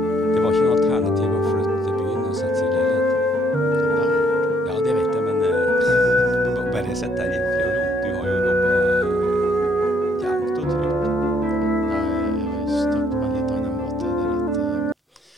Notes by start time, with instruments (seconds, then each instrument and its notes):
Already playing: harp F2 A3 A4, alto flute A4
0.02 harp D4
0.23 harp A3
0.42 harp A4
0.61 harp D4
0.82 harp A3
1.02 harp G2, alto flute G4
1.23 harp A4
1.45 harp A#3
1.68 harp A4
1.93 harp C4
2.15 harp A#3
2.36 harp A4, alto flute C5
2.56 harp C4
2.75 harp A#3
2.96 harp A4
3.15 harp C4
3.33 harp A#3
3.52 harp D3, alto flute A#4
3.72 harp A4
3.90 harp A#3
4.09 harp A4
4.28 harp C4
4.49 harp A#3
4.69 harp A4, alto flute A4
4.89 harp C4
5.08 harp A#3
5.28 harp A4
5.48 harp C4
5.52 alto flute B4
5.67 harp A#3
5.87 harp B1
6.05 harp F#4
6.25 harp B3
6.45 harp F#4
6.66 harp C#4
6.86 harp B3
7.04 harp F#4, alto flute C#5
7.27 harp C#4
7.45 harp B3
7.65 harp F#4
7.84 harp C#4
8.03 harp B3
8.22 harp F#2, alto flute B4
8.43 harp F#4
8.63 harp B3
8.82 harp F#4
9.02 harp C#4, alto flute G#4
9.22 harp B3
9.43 harp F#4
9.62 harp C#4
9.82 harp B3
10.01 harp F#4
10.21 harp C#4, alto flute F#4
10.42 harp B3
10.62 harp D2, alto flute F4
10.82 harp D4
11.02 harp A3
11.22 harp D4
11.42 harp C4, alto flute E4
11.62 harp A3
11.82 harp D4
12.03 harp C4
12.24 harp A3
12.46 harp D4
12.66 harp C4, alto flute D4
12.88 harp A3
13.09 harp A2, alto flute C4
13.33 harp D4
13.56 harp A3
13.79 harp D4
14.00 harp C4, alto flute F4
14.24 harp A3
14.48 alto flute D4, harp D4
14.73 harp C4